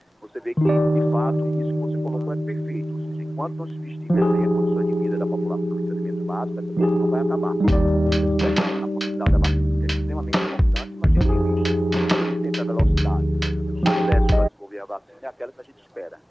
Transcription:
0.57 4.09 D#3 medium
0.61 4.11 D#4 medium
0.65 4.13 G4 medium
0.65 4.15 D5 medium
4.10 6.73 F3 medium
4.14 6.75 D#4 medium
4.14 6.77 G4 medium
4.22 6.79 G#4 medium
6.77 7.66 F3 medium
6.77 7.63 D#4 soft
6.81 7.67 G4 soft
6.81 7.70 G#4 medium
7.60 11.13 G3 medium
7.60 11.15 D#4 medium
7.68 8.53 D#2 medium
7.68 11.17 G4 medium
7.68 kick loud
7.68 closed hi-hat medium
7.72 11.19 D5 medium
8.12 closed hi-hat medium
8.39 snare soft
8.39 closed hi-hat soft
8.56 snare medium
8.56 closed hi-hat medium
9.01 closed hi-hat medium
9.26 10.29 D2 loud
9.26 kick medium
9.44 closed hi-hat medium
9.89 closed hi-hat medium
10.33 snare loud
10.33 closed hi-hat medium
10.59 kick medium
10.76 closed hi-hat medium
11.04 11.21 D#2 medium
11.04 kick medium
11.17 13.80 F3 medium
11.17 13.82 D#4 medium
11.17 kick loud
11.21 12.05 F2 loud
11.21 13.84 G4 medium
11.21 closed hi-hat medium
11.29 13.86 G#4 medium
11.65 closed hi-hat medium
11.92 snare soft
11.92 closed hi-hat soft
12.10 snare loud
12.10 closed hi-hat medium
12.54 closed hi-hat medium
12.79 13.82 D2 medium
12.79 kick medium
12.97 closed hi-hat medium
13.42 closed hi-hat medium
13.83 14.49 F3 medium
13.83 14.49 D#4 soft
13.83 14.49 G4 soft
13.83 14.27 G5 medium
13.83 closed hi-hat medium
13.87 14.49 G#4 medium
13.87 snare loud
14.12 kick medium
14.29 14.49 D#5 medium
14.29 kick medium
14.29 closed hi-hat medium

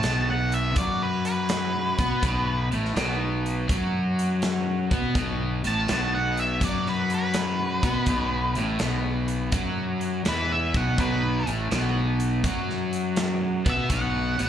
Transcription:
0.00 0.28 A5 medium
0.00 snare loud
0.00 closed hi-hat medium
0.04 0.74 B1 medium
0.04 0.78 B2 medium
0.30 0.53 F#5 medium
0.52 0.77 E5 medium
0.52 closed hi-hat medium
0.76 1.95 F#2 medium
0.76 1.98 F#3 loud
0.76 1.01 D5 medium
0.76 kick loud
0.76 closed hi-hat medium
1.03 1.25 B4 medium
1.25 2.68 B4 medium
1.25 closed hi-hat medium
1.49 snare loud
1.49 closed hi-hat medium
1.98 2.22 B2 medium
1.98 2.23 B3 loud
1.98 kick medium
1.98 closed hi-hat medium
2.23 2.69 B1 medium
2.23 2.71 B2 loud
2.23 kick loud
2.23 closed hi-hat medium
2.72 2.95 A1 medium
2.72 2.96 A2 medium
2.72 closed hi-hat medium
2.85 snare soft
2.96 3.66 B1 medium
2.96 3.69 B2 loud
2.96 snare loud
2.96 closed hi-hat medium
3.46 closed hi-hat medium
3.69 4.88 F#2 medium
3.69 4.90 F#3 loud
3.69 kick loud
3.69 closed hi-hat medium
4.19 closed hi-hat medium
4.42 snare loud
4.42 closed hi-hat medium
4.91 5.14 B2 medium
4.91 5.15 B3 medium
4.91 kick loud
4.91 closed hi-hat medium
5.15 5.61 B1 loud
5.15 5.63 B2 loud
5.15 kick loud
5.15 closed hi-hat medium
5.64 5.88 A1 medium
5.64 5.88 A2 loud
5.64 6.13 A5 medium
5.64 closed hi-hat medium
5.88 6.58 B1 medium
5.88 6.61 B2 medium
5.88 snare loud
5.88 closed hi-hat medium
6.15 6.37 F#5 medium
6.37 6.62 E5 medium
6.37 closed hi-hat medium
6.61 7.80 F#2 medium
6.61 7.82 F#3 loud
6.61 6.87 D5 medium
6.61 kick loud
6.61 closed hi-hat medium
6.86 7.11 B4 medium
6.86 snare soft
7.10 closed hi-hat medium
7.14 8.54 B4 medium
7.34 snare loud
7.34 closed hi-hat medium
7.83 8.06 B2 medium
7.83 8.07 B3 medium
7.83 kick loud
7.83 closed hi-hat medium
8.06 8.53 B1 medium
8.06 8.55 B2 loud
8.06 kick loud
8.06 closed hi-hat medium
8.55 8.79 A1 medium
8.55 8.79 A2 medium
8.55 closed hi-hat medium
8.79 9.50 B1 medium
8.79 9.52 B2 medium
8.79 snare loud
8.79 closed hi-hat medium
9.28 closed hi-hat medium
9.52 10.22 F#2 medium
9.52 10.25 F#3 loud
9.52 kick loud
9.52 closed hi-hat medium
10.01 closed hi-hat medium
10.25 10.72 E2 medium
10.25 10.73 E3 loud
10.25 10.51 B4 medium
10.25 snare loud
10.25 closed hi-hat medium
10.52 10.75 E5 medium
10.74 10.97 B1 medium
10.74 10.97 B2 loud
10.74 10.99 F#5 medium
10.74 kick loud
10.74 closed hi-hat medium
10.98 11.44 B1 medium
10.98 11.46 B2 loud
10.98 11.47 B4 loud
10.98 kick loud
10.98 closed hi-hat medium
11.47 11.70 A1 medium
11.47 11.71 A2 medium
11.47 closed hi-hat medium
11.71 12.41 B1 medium
11.71 12.44 B2 medium
11.71 snare loud
11.71 closed hi-hat medium
12.20 closed hi-hat medium
12.44 13.63 F#2 medium
12.44 13.65 F#3 medium
12.44 kick medium
12.44 closed hi-hat medium
12.70 snare soft
12.93 closed hi-hat medium
13.16 snare loud
13.16 closed hi-hat medium
13.66 13.89 B2 medium
13.66 13.90 B3 medium
13.66 13.92 E5 medium
13.66 kick loud
13.66 closed hi-hat medium
13.90 14.36 B1 medium
13.90 14.38 B2 loud
13.90 14.49 F#5 medium
13.90 kick medium
13.90 closed hi-hat medium
14.38 14.49 A1 medium
14.38 14.49 A2 medium
14.38 closed hi-hat medium

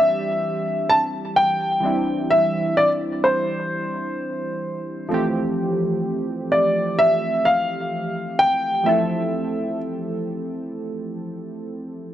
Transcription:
0.00 1.77 E3 medium
0.00 1.78 G3 medium
0.00 1.78 C4 medium
0.00 1.79 D4 medium
0.00 1.80 G4 medium
0.00 0.92 E5 medium
0.90 1.00 A5 loud
1.36 2.32 G5 medium
1.80 5.05 E3 medium
1.80 5.06 G3 medium
1.80 5.07 C4 medium
1.84 5.07 D4 medium
1.84 5.08 E4 medium
2.31 2.78 E5 medium
2.77 2.88 D5 medium
3.24 5.07 C5 medium
5.09 8.82 E3 medium
5.09 8.81 F3 medium
5.09 8.81 A3 medium
5.09 8.82 C4 medium
5.14 8.83 G4 medium
6.52 7.00 D5 medium
6.99 7.46 E5 medium
7.45 8.42 F5 medium
8.39 8.87 G5 loud
8.84 12.14 F3 medium
8.84 12.14 A3 medium
8.84 12.14 C4 medium
8.84 12.14 E4 medium
8.84 9.75 E5 medium
8.89 12.14 A4 medium

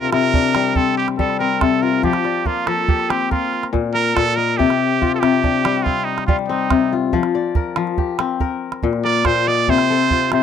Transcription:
0.00 0.11 C3 medium
0.00 0.34 D4 medium
0.00 0.40 D#4 medium
0.00 1.42 F4 medium
0.00 0.47 G4 medium
0.00 0.27 A4 medium
0.00 0.13 A#4 loud
0.00 0.57 A5 medium
0.12 1.60 C3 medium
0.12 0.78 A#4 loud
0.12 calabash click medium
0.23 calabash click soft
0.34 2.02 D4 medium
0.34 calabash thump medium
0.55 1.18 G3 medium
0.55 calabash click medium
0.75 1.40 C4 medium
0.75 0.97 A4 medium
0.75 calabash thump medium
0.98 1.07 G4 medium
1.08 calabash click soft
1.19 2.09 G3 medium
1.19 1.38 A4 medium
1.19 calabash thump medium
1.30 calabash click soft
1.40 3.09 C4 medium
1.40 1.62 A#4 medium
1.61 2.09 C3 medium
1.61 1.84 A4 medium
1.61 calabash thump medium
1.61 calabash click medium
1.83 3.34 F4 medium
1.83 2.04 A#4 medium
2.03 2.66 F3 medium
2.03 2.48 G4 medium
2.03 calabash thump medium
2.03 calabash click soft
2.13 calabash click medium
2.25 3.35 D5 medium
2.25 calabash click soft
2.45 4.39 A#3 medium
2.45 2.69 F4 medium
2.45 calabash thump medium
2.67 3.36 F3 medium
2.67 3.11 A4 medium
2.67 calabash click medium
2.88 4.30 G4 medium
2.88 calabash thump medium
3.00 calabash click soft
3.10 4.90 C4 medium
3.10 3.31 G4 medium
3.10 calabash click medium
3.21 calabash click soft
3.31 3.66 F4 medium
3.31 3.94 A#4 medium
3.31 calabash thump medium
3.31 calabash click soft
3.53 calabash click soft
3.63 calabash click soft
3.73 4.15 A#2 medium
3.73 calabash thump medium
3.73 calabash click soft
3.94 4.17 A#4 loud
3.94 5.22 A#4 medium
4.16 4.64 A#2 medium
4.16 4.38 A4 medium
4.16 calabash thump medium
4.16 calabash click medium
4.28 calabash click soft
4.36 4.59 A#4 medium
4.36 5.49 D#5 medium
4.36 calabash click soft
4.49 calabash click soft
4.57 5.21 C3 medium
4.57 5.14 G4 medium
4.57 calabash thump medium
4.70 calabash click soft
5.01 6.53 F4 medium
5.01 calabash thump medium
5.15 5.21 A4 medium
5.20 6.70 C3 medium
5.20 5.85 G4 medium
5.20 calabash click medium
5.33 calabash click soft
5.43 7.11 D4 medium
5.43 calabash thump medium
5.65 6.28 G3 medium
5.65 calabash click medium
5.83 6.49 C4 medium
5.83 6.06 F4 medium
5.83 calabash thump medium
6.05 6.26 D#4 medium
6.18 calabash click soft
6.27 7.19 G3 medium
6.27 6.37 F4 medium
6.27 calabash thump medium
6.39 calabash click soft
6.49 8.19 C4 medium
6.49 6.94 D#4 medium
6.70 7.19 C3 medium
6.70 calabash thump medium
6.70 calabash click medium
6.92 8.44 F4 medium
7.13 7.75 F3 medium
7.13 calabash thump medium
7.23 calabash click soft
7.35 8.46 D5 medium
7.55 8.40 A#4 medium
7.55 calabash thump medium
7.76 8.46 F3 medium
7.76 calabash click medium
7.87 calabash click soft
7.98 9.39 G4 medium
7.98 calabash thump medium
8.19 10.00 C4 medium
8.19 calabash click medium
8.40 9.04 A#4 medium
8.40 calabash thump medium
8.72 calabash click soft
8.83 9.25 A#2 medium
8.83 calabash thump medium
8.93 calabash click soft
9.05 9.96 A#4 medium
9.05 9.28 D5 loud
9.25 9.74 A#2 medium
9.25 9.49 C5 loud
9.25 calabash thump medium
9.25 calabash click medium
9.47 9.72 D5 medium
9.47 10.42 D#5 medium
9.68 10.31 C3 medium
9.68 10.33 C5 loud
9.68 calabash thump medium
9.78 calabash click soft
9.90 10.42 A4 medium
10.10 10.42 F4 medium
10.10 calabash thump medium
10.32 10.42 C3 medium
10.32 10.42 C5 medium
10.32 calabash click medium

